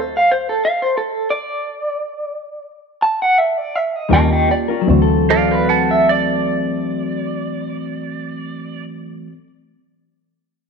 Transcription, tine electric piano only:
4.10 A#3 C#4 F4 G4
4.86 E3 A3 C4 F#4

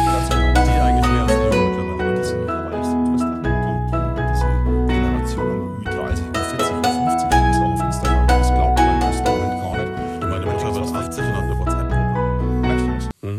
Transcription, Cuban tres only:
Already playing: G#5
0.31 E5
0.55 F#5
1.03 D#5
1.28 C#5
1.52 B4
6.34 D#5
6.59 E5
6.84 F#5
7.32 G#5
8.05 E5
8.29 F#5
8.77 G#5
9.01 F#5
9.26 F#5

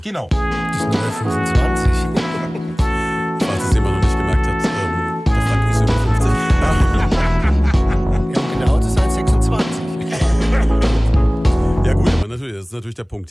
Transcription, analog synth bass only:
5.26 A1
6.50 E1
6.80 F#1
7.12 E1
7.43 C#2
7.74 F#1
8.05 F#1
8.54 A1
8.67 A1
9.28 A1
10.21 A1
11.45 E1
11.76 F#1
12.07 E1

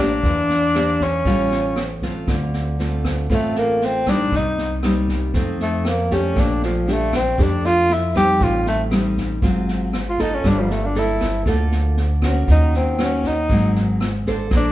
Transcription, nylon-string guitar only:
Already playing: A2
0.00 A#3 D4 G4
0.23 E3
0.74 A#3 D4 G4
1.26 A2 G3 C#4 F4
2.03 A3 C4 F4
2.28 D3
2.79 A3 C4 F4
3.30 A2 A3 C4 F4
4.07 G3 A#3 D#4
4.32 C3
4.84 G3 A#3 D#4
5.35 F2 D#3 A3 C4
6.11 A3 D4 G4
6.37 A#2
6.87 A3 D4 G4
7.38 F2 A3 D4 G4
8.15 G3 C4 D#4
8.40 A2
8.91 G3 C4 D#4
9.42 G#2 F#3 C4 F4
10.19 A#3 F4 A4
10.45 G3
10.95 A#3 A4
11.46 D3 A#3 F4 A4
12.23 A#3 C#4 F#4
12.48 D#3
12.99 A#3 C#4 F#4
13.51 G#2 F#3 A#3 C4
14.27 D4 A4 C5
14.51 A#3

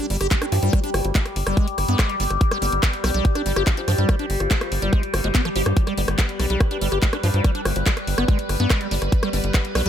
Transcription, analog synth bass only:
0.10 G1
0.21 G1
0.52 G2
0.63 G2
0.94 G1
1.05 G1
1.36 G1
1.47 G1
1.78 G1
1.88 G2
2.20 G1
2.30 G1
2.62 G1
2.72 G1
3.04 B1
3.14 B1
3.46 G1
3.56 G1
3.88 G2
3.98 G2
4.30 G1
4.40 G1
4.72 G1
4.82 G1
5.14 G1
5.24 G1
5.56 G1
5.66 G2
5.98 G1
6.08 G1
6.40 B1
6.50 B1
6.82 G1
6.92 G1
7.23 G2
7.34 G2
7.65 G1
7.76 G1
8.07 G1
8.18 G1
8.49 G1
8.60 G2
8.91 G1
9.02 G1
9.33 G1
9.44 G1
9.75 B1

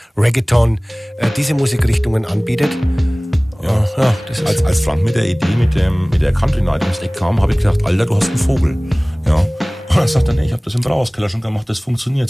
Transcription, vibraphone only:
0.89 C5
1.57 G#4
2.31 A#4
3.67 C5
4.37 A#4
5.08 C5
6.47 C5
7.16 G#4
7.86 A#4
9.27 C5
9.93 A#4

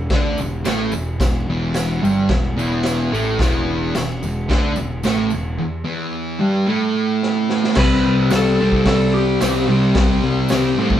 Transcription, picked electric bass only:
0.10 D2
0.39 E1
0.67 A1
0.94 E1
1.21 E1
1.48 E1
2.03 G1
2.30 E1
2.58 E1
3.13 A1
3.40 E1
3.96 E1
4.25 E1
4.50 D2
4.78 E1
5.05 A1
5.34 E1
7.77 C2
8.07 C2
8.33 C2
8.62 C2
8.86 C2
9.42 C2
9.69 C2
9.95 C2
10.24 C2
10.51 C2
10.78 A2

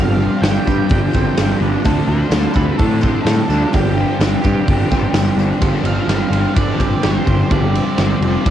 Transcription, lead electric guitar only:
Already playing: F5
0.42 G5
1.86 A4
2.08 C5
2.56 B4
2.78 A4
3.02 C5
3.23 A4
3.72 G4
5.86 F5
6.58 D5
7.03 C5
7.52 D5

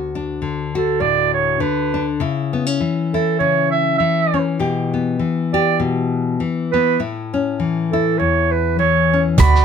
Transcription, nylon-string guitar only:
Already playing: D2 F#4
0.15 D4
0.42 D3
0.75 F#4
1.00 A2
1.60 D3
1.94 D4
2.20 C#3 E4
2.53 B3
2.66 C#4
2.80 E3
3.14 E4
3.40 C#3
4.00 E3
4.34 C#4
4.59 B2 G4
4.94 B3
5.19 E3
5.54 G4
5.80 B2
6.40 E3
6.74 B3
7.00 A2 E4
7.34 C#4
7.60 E3
7.93 E4
8.20 E2
8.79 E3
9.13 C#4

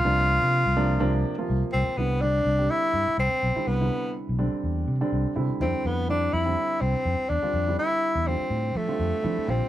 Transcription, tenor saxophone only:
Already playing: F4
1.72 C4
1.97 B3
2.21 D4
2.70 E4
3.19 C4
3.67 B3
5.61 C4
5.86 B3
6.10 D4
6.33 E4
6.81 C4
7.29 D4
7.79 E4
8.27 C4
8.76 A3
9.50 C4

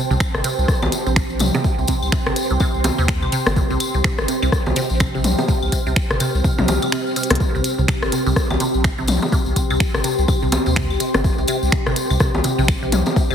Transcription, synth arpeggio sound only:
0.11 C3
0.34 C3
0.44 C3
0.68 C3
0.82 C3
1.06 C3
1.16 C3
1.40 C3
1.54 C3
1.78 C3
1.88 C3
2.12 C3
2.26 C3
2.50 C3
2.60 C3
2.84 C3
2.98 C3
3.22 C3
3.32 C3
3.56 C3
3.70 C3
3.94 C3
4.04 C3
4.28 C3
4.42 C3
4.66 C3
4.76 C3
5.00 C3
5.15 C3
5.39 C3
5.48 C3
5.72 C3
5.87 C3
6.11 C3
6.20 C3
6.44 C3
6.59 C3
6.83 C3
6.92 C3
7.16 C3
7.30 C3
7.40 C3
7.55 C3
7.79 C3
7.88 C3
8.12 C3
8.26 C3
8.50 C3
8.60 C3
8.84 C3
8.98 C3
9.22 C3
9.32 C3
9.56 C3
9.70 C3
9.94 C3
10.04 C3
10.28 C3
10.42 C3
10.66 C3
10.76 C3
11.00 C3
11.14 C3
11.38 C3
11.48 C3
11.72 C3
11.86 C3
12.10 C3
12.20 C3
12.44 C3
12.58 C3
12.83 C3
12.92 C3
13.16 C3
13.30 C3

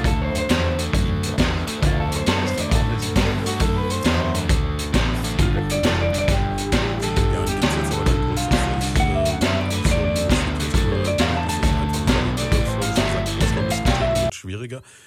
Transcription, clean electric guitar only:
0.07 A4
0.22 C5
0.38 C5
1.87 F4
2.00 A4
2.16 C5
2.29 A4
2.44 C5
2.61 D5
2.75 A4
5.42 F4
5.57 A4
5.72 D5
5.87 A4
6.01 D5
6.18 D5
6.31 G4
9.00 F#5
9.15 E5
9.30 F#5
9.44 E5
9.60 D5
9.75 B4
9.91 D5
10.05 D5
10.78 A4
10.92 C5
11.07 D5
11.21 F5
11.37 A5
11.49 A5
13.43 A4
13.57 C5
13.72 F5
13.87 G5
14.01 E5

